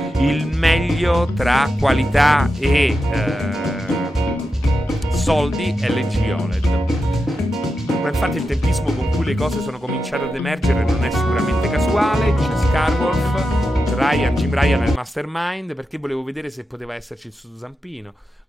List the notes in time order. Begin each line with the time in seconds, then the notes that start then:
Already playing: D#3
0.03 shekere
0.15 F#3 C#4 F4 A#4, kick, closed hi-hat, shekere
0.27 D#3, high conga, claves
0.39 closed hi-hat, high conga, shekere
0.53 kick, shekere
0.64 G#1 C#3 F#3 B3 D#4 A#4, kick, closed hi-hat, claves, shekere
0.89 D#3, snare, closed hi-hat, claves, shekere
1.03 D#2 B3 D#4 A#4, kick, shekere
1.14 F3, closed hi-hat, shekere
1.28 G#2 F#3
1.39 B1, open hi-hat, high conga, claves, shekere
1.53 G#3 B3 D#4 A#4, shekere
1.65 G#2, closed hi-hat, shekere
1.79 claves, shekere
1.89 G#2 F#3 B3 D#4 A#4, muted clean electric guitar stroke, kick, snare, closed hi-hat, high conga
2.03 snare, closed hi-hat, shekere
2.14 F#3 B3 D#4 A#4, kick, closed hi-hat, shekere
2.28 high conga, claves
2.39 F3, kick, open hi-hat, high conga, shekere
2.54 shekere
2.64 D#2 F3 F#3 C#4 F4 A#4, kick, closed hi-hat, claves, shekere
2.89 C#3, snare, closed hi-hat, claves, shekere
3.02 A#1 C#4 F4 A#4, kick, snare, closed hi-hat, shekere
3.14 C#3, snare, closed hi-hat, shekere
3.27 D#3, snare
3.40 F#2 G#3, closed hi-hat, high conga, claves, shekere
3.52 C#4 F4 A#4, closed hi-hat, shekere
3.64 D#3 F#3, closed hi-hat, high conga, shekere
3.79 claves, shekere
3.89 D#3 F3 F#3 C#4 F4 A#4, snare, closed hi-hat, high conga
4.04 snare, shekere
4.15 F#3 C#4 F4 A#4, kick, closed hi-hat, shekere
4.27 D#3, high conga, claves
4.39 closed hi-hat, high conga, shekere
4.53 kick, shekere
4.64 G#1 C#3 F#3 B3 D#4 A#4, kick, closed hi-hat, claves, shekere
4.89 D#3, snare, closed hi-hat, claves, shekere
5.03 D#2 B3 D#4 A#4, kick, shekere
5.14 F3, closed hi-hat, shekere
5.27 G#2 F#3, snare
5.38 B1, closed hi-hat, high conga, claves, shekere
5.53 G#3 B3 D#4 A#4, shekere
5.64 G#2, closed hi-hat, shekere
5.78 claves, shekere
5.89 G#2 F#3 B3 D#4 A#4, snare, closed hi-hat, high conga
6.03 snare, closed hi-hat, shekere
6.14 F#3 B3 D#4 A#4, kick, closed hi-hat, shekere
6.27 high conga, claves
6.39 F3, closed hi-hat, high conga, shekere
6.52 kick, shekere
6.64 D#2 F3 F#3 C#4 F4 A#4, kick, closed hi-hat, claves, shekere
6.89 C#3, snare, closed hi-hat, claves, shekere
7.02 A#1 C#4 A#4, muted clean electric guitar stroke, kick, closed hi-hat, shekere
7.13 C#3, closed hi-hat, shekere
7.27 D#3, snare
7.39 F#2 G#3, closed hi-hat, high conga, claves, shekere
7.52 C#4 F4 A#4, closed hi-hat, shekere
7.64 D#3 F#3, closed hi-hat, high conga, shekere
7.77 claves, shekere
7.89 D#3 F3 F#3 C#4 F4 A#4, snare, closed hi-hat, high conga
8.03 shekere
8.13 F#3 C#4 F4 A#4, kick, closed hi-hat, shekere
8.27 D#3, high conga, claves
8.39 snare, closed hi-hat, high conga, shekere
8.52 kick, shekere
8.63 G#1 C#3 F#3 B3 D#4 A#4, kick, closed hi-hat, claves, shekere
8.88 D#3, snare, closed hi-hat, claves, shekere
9.01 D#2 B3 D#4 A#4, kick, shekere
9.12 F3, snare, closed hi-hat, shekere
9.27 G#2 F#3
9.38 B1, open hi-hat, high conga, claves, shekere
9.51 G#3 D#4 A#4, muted clean electric guitar stroke, shekere
9.88 F#3 B3 D#4 A#4
10.13 F#3 B3 D#4 A#4
10.39 F3
10.63 D#2 F3 F#3 C#4 F4 A#4, kick, closed hi-hat, claves, shekere
10.76 F#3 A#3 C#4 F4, shekere
10.88 C#3, kick, snare, closed hi-hat, claves, shekere
11.01 C#4 F4 A#4, closed hi-hat, high conga, shekere
11.13 D#2 C#3 F#3 F#4, closed hi-hat, shekere
11.26 F#3 A#3 C#4 F4, high conga, shekere
11.38 D#3 G#3, open hi-hat, high conga, low conga, claves, shekere
11.51 C#4 F4 A#4, kick, shekere
11.62 D#3 F#3 D#4, closed hi-hat, shekere
11.76 C#4 F4 A#4, kick, high conga, claves, shekere
11.88 D#2 F#3 A#3 C#4 F4, muted clean electric guitar stroke, closed hi-hat, high conga, shekere
12.00 C#3 C#4, muted fingered electric bass stroke, snare, closed hi-hat, shekere
12.13 C#2 F#3 C#4 F4 A#4, closed hi-hat, high conga, low conga, shekere
12.25 D#3, kick, claves, shekere
12.37 B2 F#3 A#3 B3 C#4 D#4, closed hi-hat, high conga, low conga, shekere
12.51 A#1, closed hi-hat, shekere
12.63 G#1 C#3 F#3 B3 D#4 A#4, kick, closed hi-hat, claves, shekere
12.76 shekere
12.87 D#3, kick, snare, closed hi-hat, claves, shekere
13.00 F#3 A#3 B3 D#4 A#4, high conga, shekere
13.13 C#2 F3, closed hi-hat, shekere
13.26 F#3, shekere
13.38 B1, open hi-hat, high conga, low conga, claves, shekere
13.51 G#3 B3 D#4 A#4, kick, shekere
13.62 F#3 A#3 B3 D#4, closed hi-hat, shekere
13.75 B3 D#4 A#4, kick, claves, shekere
13.87 F#3, closed hi-hat, high conga, shekere
14.00 snare, shekere
14.11 G#1 F#3 A#3 B3 D#4 A#4, closed hi-hat, high conga, low conga, shekere
14.25 kick, claves, shekere
14.37 D#2 F3, closed hi-hat, high conga, low conga, shekere
14.50 shekere
14.61 D#2 F3 F#3 C#4 F4 A#4, kick, closed hi-hat, claves, shekere
14.74 F#3 A#3 C#4 F4, shekere
14.87 C#3, kick, snare, closed hi-hat, claves, shekere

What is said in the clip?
il meglio tra qualità e ehm, soldi LG OLED. Ma infatti il tempismo con cui le cose sono cominciate ad emergere non è sicuramente casuale, dice Scarwolf. Ryan, Jim Ryan è il mastermind perché volevo vedere se poteva esserci il suo zampino.